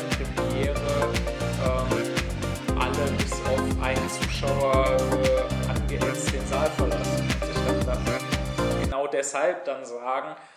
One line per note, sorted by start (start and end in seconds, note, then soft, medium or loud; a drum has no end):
0.00 4.69 C3 medium
0.00 0.34 D#3 medium
0.00 0.16 C4 medium
0.00 0.36 C4 medium
0.00 0.15 D#4 medium
0.00 0.15 G4 medium
0.00 0.15 D5 medium
0.12 0.29 C2 loud
0.12 kick loud
0.12 snare medium
0.12 clap loud
0.12 shaker medium
0.24 muted clean electric guitar stroke medium
0.24 closed hi-hat medium
0.24 shaker medium
0.37 0.64 A#1 loud
0.37 2.66 A#3 medium
0.37 0.58 C4 medium
0.37 0.89 D4 medium
0.37 2.66 D4 medium
0.37 0.89 F4 medium
0.37 0.50 F4 medium
0.37 0.89 A#4 medium
0.37 0.49 A#4 medium
0.37 0.89 C5 loud
0.37 0.49 D5 medium
0.37 open hi-hat medium
0.37 shaker medium
0.50 muted clean electric guitar stroke soft
0.50 closed hi-hat medium
0.50 shaker medium
0.63 muted clean electric guitar stroke soft
0.63 kick loud
0.63 shaker medium
0.75 1.20 A#1 medium
0.75 0.87 C4 medium
0.75 0.88 F4 medium
0.75 0.88 A#4 medium
0.75 0.89 D5 medium
0.75 closed hi-hat medium
0.75 shaker medium
0.88 1.05 C4 medium
0.88 1.01 F4 medium
0.88 1.01 A#4 medium
0.88 1.00 D5 medium
0.88 open hi-hat medium
0.88 shaker medium
1.01 1.44 D4 medium
1.01 1.44 F4 medium
1.01 1.44 A#4 medium
1.01 1.44 C5 medium
1.01 muted clean electric guitar stroke soft
1.01 closed hi-hat medium
1.01 shaker medium
1.14 muted clean electric guitar stroke soft
1.14 kick loud
1.14 snare medium
1.14 clap loud
1.14 shaker medium
1.27 1.38 C4 medium
1.27 1.39 F4 medium
1.27 1.40 A#4 medium
1.27 1.40 D5 medium
1.27 closed hi-hat medium
1.27 shaker medium
1.39 1.93 A#1 medium
1.39 1.56 C4 medium
1.39 1.53 F4 medium
1.39 1.52 A#4 medium
1.39 1.51 D5 medium
1.39 open hi-hat medium
1.39 shaker soft
1.53 muted clean electric guitar stroke soft
1.53 closed hi-hat medium
1.53 shaker medium
1.65 muted clean electric guitar stroke soft
1.65 kick loud
1.65 shaker medium
1.78 muted clean electric guitar stroke soft
1.78 closed hi-hat soft
1.78 shaker soft
1.90 2.00 A#2 medium
1.90 2.11 C4 medium
1.90 2.27 D4 medium
1.90 2.04 F4 medium
1.90 2.28 F4 medium
1.90 2.28 A#4 medium
1.90 2.03 A#4 medium
1.90 2.28 C5 loud
1.90 2.03 D5 loud
1.90 open hi-hat medium
1.90 shaker medium
2.04 muted clean electric guitar stroke soft
2.04 closed hi-hat medium
2.04 shaker medium
2.17 2.52 F#1 loud
2.17 kick loud
2.17 snare medium
2.17 clap loud
2.17 shaker medium
2.29 muted clean electric guitar stroke soft
2.29 closed hi-hat medium
2.29 shaker medium
2.42 2.63 C4 medium
2.42 2.55 F4 medium
2.42 2.55 A#4 medium
2.42 2.54 D5 medium
2.42 open hi-hat medium
2.42 shaker medium
2.55 muted clean electric guitar stroke soft
2.55 closed hi-hat medium
2.55 shaker medium
2.68 2.77 F1 loud
2.68 4.71 G#3 medium
2.68 3.04 C4 medium
2.68 4.71 F4 medium
2.68 3.05 F4 medium
2.68 3.05 G#4 medium
2.68 3.05 C5 loud
2.68 muted clean electric guitar stroke soft
2.68 kick loud
2.68 shaker medium
2.81 3.25 F1 medium
2.81 2.92 C4 medium
2.81 2.93 F4 medium
2.81 2.94 G#4 medium
2.81 2.94 C5 medium
2.81 closed hi-hat medium
2.81 shaker medium
2.94 3.10 C4 medium
2.94 3.07 F4 medium
2.94 3.06 G#4 medium
2.94 3.05 C5 medium
2.94 open hi-hat medium
2.94 shaker medium
3.06 muted clean electric guitar stroke soft
3.06 closed hi-hat medium
3.06 shaker medium
3.19 muted clean electric guitar stroke soft
3.19 kick loud
3.19 snare medium
3.19 clap loud
3.19 shaker medium
3.32 3.44 C4 medium
3.32 3.44 F4 medium
3.32 3.45 G#4 medium
3.32 3.45 C5 medium
3.32 closed hi-hat soft
3.32 shaker soft
3.45 3.98 F1 medium
3.45 3.61 C4 medium
3.45 3.58 F4 medium
3.45 3.51 G#4 medium
3.45 3.57 G#4 medium
3.45 3.51 C5 loud
3.45 3.57 C5 medium
3.45 open hi-hat medium
3.45 shaker soft
3.58 4.06 C4 medium
3.58 4.06 F4 medium
3.58 4.06 G#4 medium
3.58 4.06 C5 loud
3.58 muted clean electric guitar stroke medium
3.58 closed hi-hat medium
3.58 shaker medium
3.71 muted clean electric guitar stroke soft
3.71 kick loud
3.71 shaker medium
3.83 muted clean electric guitar stroke soft
3.83 closed hi-hat soft
3.83 shaker soft
3.96 4.05 F2 medium
3.96 4.09 C4 medium
3.96 4.09 F4 medium
3.96 4.08 G#4 medium
3.96 4.07 C5 medium
3.96 open hi-hat medium
3.96 shaker medium
4.09 4.26 C4 medium
4.09 4.26 F4 medium
4.09 4.25 G#4 medium
4.09 4.25 C5 medium
4.09 closed hi-hat medium
4.09 shaker medium
4.22 4.57 F1 loud
4.22 kick loud
4.22 snare medium
4.22 clap loud
4.22 shaker medium
4.34 muted clean electric guitar stroke soft
4.34 closed hi-hat medium
4.34 shaker medium
4.47 4.68 C4 medium
4.47 4.60 F4 medium
4.47 4.59 G#4 medium
4.47 4.59 C5 medium
4.47 open hi-hat medium
4.47 shaker medium
4.60 muted clean electric guitar stroke medium
4.60 closed hi-hat medium
4.60 shaker medium
4.73 4.82 C2 loud
4.73 8.92 C3 medium
4.73 8.54 D#3 medium
4.73 4.91 D4 medium
4.73 4.91 D#4 medium
4.73 4.91 G4 medium
4.73 4.92 C5 loud
4.73 8.92 D5 medium
4.73 muted clean electric guitar stroke soft
4.73 kick loud
4.73 shaker medium
4.86 5.30 C2 medium
4.86 4.97 C4 medium
4.86 4.98 D#4 medium
4.86 4.98 G4 medium
4.86 4.99 D5 medium
4.86 closed hi-hat medium
4.86 shaker medium
4.98 5.15 C4 medium
4.98 5.11 D#4 medium
4.98 5.11 G4 medium
4.98 5.10 D5 medium
4.98 open hi-hat medium
4.98 shaker medium
5.11 5.54 D4 medium
5.11 5.54 D#4 medium
5.11 5.54 G4 medium
5.11 5.54 C5 loud
5.11 muted clean electric guitar stroke soft
5.11 closed hi-hat medium
5.11 shaker medium
5.24 muted clean electric guitar stroke soft
5.24 kick loud
5.24 snare medium
5.24 clap loud
5.24 shaker medium
5.37 5.49 C4 medium
5.37 5.49 D#4 medium
5.37 5.50 G4 medium
5.37 5.51 D5 medium
5.37 closed hi-hat soft
5.37 shaker soft
5.50 6.03 C2 medium
5.50 5.66 C4 medium
5.50 5.63 D#4 medium
5.50 5.63 G4 medium
5.50 5.62 D5 medium
5.50 open hi-hat medium
5.50 shaker soft
5.63 muted clean electric guitar stroke medium
5.63 closed hi-hat medium
5.63 shaker medium
5.76 muted clean electric guitar stroke soft
5.76 kick loud
5.76 shaker medium
5.89 muted clean electric guitar stroke soft
5.89 closed hi-hat soft
5.89 shaker soft
6.01 6.11 C3 medium
6.01 6.22 C4 medium
6.01 6.38 D4 medium
6.01 6.38 D#4 medium
6.01 6.14 D#4 medium
6.01 6.38 G4 medium
6.01 6.14 G4 medium
6.01 6.38 C5 medium
6.01 6.13 D5 loud
6.01 open hi-hat medium
6.01 shaker medium
6.14 muted clean electric guitar stroke soft
6.14 closed hi-hat medium
6.14 shaker medium
6.27 6.62 C2 loud
6.27 kick loud
6.27 snare medium
6.27 clap loud
6.27 shaker medium
6.40 muted clean electric guitar stroke soft
6.40 closed hi-hat medium
6.40 shaker medium
6.53 6.73 C4 medium
6.53 6.66 D#4 loud
6.53 6.65 G4 loud
6.53 6.64 D5 loud
6.53 open hi-hat medium
6.53 shaker medium
6.66 muted clean electric guitar stroke soft
6.66 closed hi-hat medium
6.66 shaker medium
6.78 6.87 C2 loud
6.78 7.15 D4 medium
6.78 7.15 D#4 medium
6.78 7.15 G4 medium
6.78 7.15 D5 loud
6.78 muted clean electric guitar stroke soft
6.78 kick loud
6.78 shaker medium
6.91 7.35 C2 medium
6.91 7.02 C4 medium
6.91 7.03 D#4 medium
6.91 7.04 G4 medium
6.91 7.04 D5 medium
6.91 closed hi-hat medium
6.91 shaker medium
7.04 7.20 C4 medium
7.04 7.17 D#4 medium
7.04 7.16 G4 medium
7.04 7.15 D5 medium
7.04 open hi-hat medium
7.04 shaker medium
7.17 muted clean electric guitar stroke soft
7.17 closed hi-hat medium
7.17 shaker medium
7.29 muted clean electric guitar stroke soft
7.29 kick loud
7.29 snare medium
7.29 clap loud
7.29 shaker medium
7.42 7.54 C4 medium
7.42 7.54 D#4 medium
7.42 7.55 G4 medium
7.42 7.56 D5 medium
7.42 closed hi-hat soft
7.42 shaker medium
7.55 8.08 C2 medium
7.55 7.71 C4 medium
7.55 7.68 D#4 medium
7.55 7.61 G4 medium
7.55 7.67 G4 medium
7.55 7.62 C5 loud
7.55 7.66 D5 medium
7.55 open hi-hat medium
7.55 shaker medium
7.68 8.16 D4 medium
7.68 8.17 D#4 medium
7.68 8.17 G4 medium
7.68 8.17 D5 loud
7.68 muted clean electric guitar stroke medium
7.68 closed hi-hat medium
7.68 shaker medium
7.81 muted clean electric guitar stroke soft
7.81 kick loud
7.81 shaker medium
7.93 muted clean electric guitar stroke soft
7.93 closed hi-hat soft
7.93 shaker soft
8.06 8.16 C3 medium
8.06 8.19 C4 medium
8.06 8.19 D#4 medium
8.06 8.18 G4 loud
8.06 8.17 D5 loud
8.06 open hi-hat medium
8.06 shaker medium
8.19 8.30 C4 medium
8.19 8.31 D#4 medium
8.19 8.32 G4 medium
8.19 8.32 D5 medium
8.19 closed hi-hat medium
8.19 shaker medium
8.31 8.50 C2 loud
8.31 8.52 C4 medium
8.31 8.45 D#4 medium
8.31 8.44 G4 medium
8.31 8.43 D5 loud
8.31 kick loud
8.31 snare medium
8.31 clap loud
8.31 shaker medium
8.45 muted clean electric guitar stroke medium
8.45 closed hi-hat medium
8.45 shaker medium
8.57 8.85 A#1 loud
8.57 8.92 A#3 medium
8.57 8.92 D4 medium
8.57 8.92 F4 medium
8.57 8.92 A#4 medium
8.57 8.92 C5 loud
8.57 muted clean electric guitar stroke medium
8.57 open hi-hat medium
8.57 shaker medium
8.70 8.82 C4 soft
8.70 8.82 F4 medium
8.70 8.83 A#4 medium
8.70 8.83 D5 medium
8.70 closed hi-hat medium
8.70 shaker medium
8.83 muted clean electric guitar stroke soft
8.83 kick loud
8.83 shaker medium